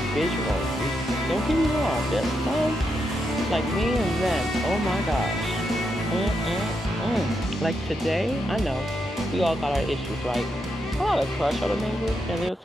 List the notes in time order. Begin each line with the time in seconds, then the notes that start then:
Already playing: G1 G2 D3 G3 B3 D4 F#4 G4
0.06 G3 B3 D4 G4
0.20 B1 G2 D3 G3 B3 D4 E4 G4, open hi-hat
0.35 G3 B3 D4 G4
0.47 C2 C3 G3 C4 D4 E4 G4 C5, kick, open hi-hat
0.63 C4 E4 G4 C5
0.78 C2 C3 G3 C4 E4 G4 C5, open hi-hat
0.93 C4 E4 G4 C5
1.07 C2 C3 G3 C4 E4 G4 C5, snare, open hi-hat
1.22 C4 E4 G4 C5
1.36 C2 C3 G3 C4 D4, muted overdriven electric guitar stroke, open hi-hat
1.50 C4 E4 G4 C5, muted distorted electric guitar stroke, kick
1.64 C2 C3 G3 C4, kick, open hi-hat
1.80 C4 E4 G4 C5
1.94 C2 C3 G3 C4 E4 G4 C5, open hi-hat
2.09 muted distorted electric guitar stroke
2.22 C2 C3 G3 C4 E4 G4 C5, snare, open hi-hat
2.38 C4 E4 G4 C5
2.51 A1 C3 G3 C4 E4 G4 C5, open hi-hat
2.66 C4 E4 G4 C5
2.80 D1 D2 A2 D3 A3 C4 F#4, kick, open hi-hat
2.95 D3 A3 F#4
3.09 D1 D2 A2 D3 A3 F#4, open hi-hat
3.24 D3 A3 D4 F#4
3.37 D1 D2 A2 D3 A3 F#4, snare, open hi-hat
3.53 D3 A3 F#4
3.67 D1 D2 A2 D3 G4, muted overdriven electric guitar stroke, open hi-hat
3.82 D3 A3 F#4, muted distorted electric guitar stroke, kick
3.95 D1 D2 A2, kick, open hi-hat
3.99 D3 F#4
4.11 D3 A3 F#4
4.25 D1 D2 A2 D3 A3 F#4, open hi-hat
4.39 muted distorted electric guitar stroke
4.53 D1 D2 A2 D3 A3 F#4, snare, open hi-hat
4.68 D3 A3 F#4
4.82 C2 D2 A2 D3 A3 E4 F#4, open hi-hat
4.97 D3 A3 F#4
5.11 A1 A2 E3 A3 C#4 E4 A4, kick, open hi-hat
5.16 E4
5.28 A3 C#4 E4 A4
5.41 A1 A2 E3 A3 C#4 E4 F#4 A4, open hi-hat
5.55 A3 C#4 E4 A4, snare
5.69 A1 A2 E3 A3 C#4 E4 F#4 A4, snare, open hi-hat
5.84 A3 C#4 E4 A4
5.98 A1 A2 E3 A3 E4, muted overdriven electric guitar stroke, open hi-hat
6.14 A3 C#4 E4 A4, muted distorted electric guitar stroke
6.27 A1 A2 E3 A3, kick, open hi-hat
6.41 A3 C#4 E4 A4
6.55 A1 A2 E3 A3 C#4, open hi-hat
6.60 E4 A4
6.71 muted distorted electric guitar stroke
6.85 A1 A2 E3 A3 C#4 E4 A4, kick
7.00 A3 C#4 E4 A4
7.14 G1 A2 E3 A3 C#4 E4 A4, snare
7.29 A3 C#4 E4 A4, snare
7.42 G1 G2 D3 G3 B3 D4 G4, kick, crash
7.72 D1 G2 D3, ride
7.87 G3 B3 D4 G4
8.00 G1 G2 D3 G3 B3, snare, ride
8.04 D4 G4
8.28 C2 G2 D3 G3 B3, ride
8.33 D4 G4
8.46 A3, muted overdriven electric guitar stroke
8.58 G1, kick, ride
8.62 D4
8.75 G3 B3 D4 G4
8.88 G2 D3 G3 B3 D4 G4, ride
9.04 G3 B3 D4 G4
9.17 G1 G2 D3 G3 B3 D4, snare, ride
9.21 G4
9.34 F3
9.46 B1 G2 D3 E3, muted overdriven electric guitar stroke, ride
9.61 G3 B3 D4 G4
9.75 C2 C3 G3 C4 E4 G4 C5, kick, ride
10.05 C2 C3 G3, ride
10.19 C4 E4 G4 C5
10.34 C2 C3 G3 C4 E4 G4 C5, snare, ride
10.51 D4
10.62 C2 C3 G3 C4 E4 G4 C5, ride
10.78 G4, muted overdriven electric guitar stroke
10.92 C2 C3 G3 D4, kick, ride
11.07 C4 E4 G4 C5
11.21 C2 C3 G3 C4 E4 G4 C5, ride
11.37 C4 D4 E4 G4 C5
11.50 C2 C3 G3 C4 E4 G4 C5, snare, ride
11.78 C2 C3 G3 D4, muted overdriven electric guitar stroke, ride
11.93 C4 E4 G4 C5
12.07 D1 D2 A2 D3 A3 F#4, kick, ride
12.36 A1 A2 D3 A3 F#4, ride